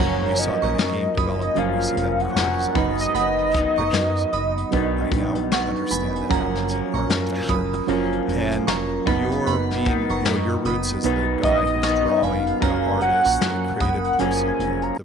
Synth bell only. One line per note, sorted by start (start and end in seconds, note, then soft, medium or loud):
0.00 0.37 F#5 medium
0.00 0.36 A#5 medium
0.62 1.00 A#5 medium
0.62 1.00 C#6 medium
1.17 1.40 B5 medium
1.17 1.40 D#6 medium
2.36 2.59 A#5 medium
2.36 2.59 C#6 medium
2.76 2.98 F#5 medium
2.76 2.98 B5 medium
3.15 3.53 F#5 medium
3.15 3.52 B5 medium
3.78 4.16 A#5 medium
3.78 4.15 C#6 medium
4.33 4.56 B5 medium
4.33 4.56 D#6 medium
5.52 5.75 F#5 medium
5.52 5.75 C#6 medium
5.91 6.14 G#5 medium
5.91 6.14 B5 medium
6.30 6.68 F#5 medium
6.30 6.68 A#5 medium
6.94 7.32 A#5 soft
6.94 7.31 C#6 medium
7.49 7.72 B5 medium
7.49 7.72 D#6 medium
8.67 8.90 A#5 medium
8.67 8.90 C#6 medium
9.07 9.30 F#5 medium
9.07 9.30 B5 medium
9.47 9.84 F#5 medium
9.47 9.84 B5 medium
10.10 10.48 A#5 medium
10.10 10.47 C#6 medium
10.66 10.88 B5 medium
10.66 10.88 D#6 medium
11.84 12.06 F#5 medium
11.84 12.06 C#6 medium
12.23 12.46 G#5 medium
12.23 12.45 B5 medium
12.62 13.00 F#4 medium
12.62 13.00 A#5 medium
13.26 13.63 A#5 medium
13.26 13.63 C#6 medium
13.81 14.04 B5 medium
13.81 14.04 D#6 medium